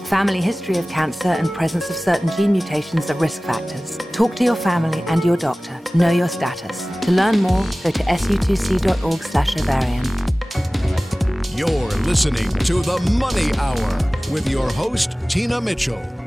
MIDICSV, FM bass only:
0, 0, Header, 1, 2, 480
1, 0, Start_track
1, 0, Tempo, 465116
1, 47, Time_signature, 4, 2, 24, 8
1, 15355, End_track
2, 0, Start_track
2, 0, Title_t, "FM bass"
2, 0, Program_c, 0, 39
2, 7728, Note_on_c, 0, 30, 96
2, 7952, Note_off_c, 0, 30, 0
2, 8447, Note_on_c, 0, 30, 99
2, 8806, Note_off_c, 0, 30, 0
2, 8828, Note_on_c, 0, 30, 97
2, 9046, Note_off_c, 0, 30, 0
2, 9068, Note_on_c, 0, 30, 98
2, 9151, Note_off_c, 0, 30, 0
2, 9887, Note_on_c, 0, 30, 98
2, 10246, Note_off_c, 0, 30, 0
2, 10268, Note_on_c, 0, 30, 99
2, 10592, Note_off_c, 0, 30, 0
2, 11567, Note_on_c, 0, 30, 96
2, 11791, Note_off_c, 0, 30, 0
2, 12287, Note_on_c, 0, 30, 99
2, 12646, Note_off_c, 0, 30, 0
2, 12668, Note_on_c, 0, 30, 98
2, 12885, Note_off_c, 0, 30, 0
2, 12908, Note_on_c, 0, 30, 98
2, 12991, Note_off_c, 0, 30, 0
2, 13727, Note_on_c, 0, 30, 99
2, 14086, Note_off_c, 0, 30, 0
2, 14108, Note_on_c, 0, 30, 101
2, 14431, Note_off_c, 0, 30, 0
2, 15355, End_track
0, 0, End_of_file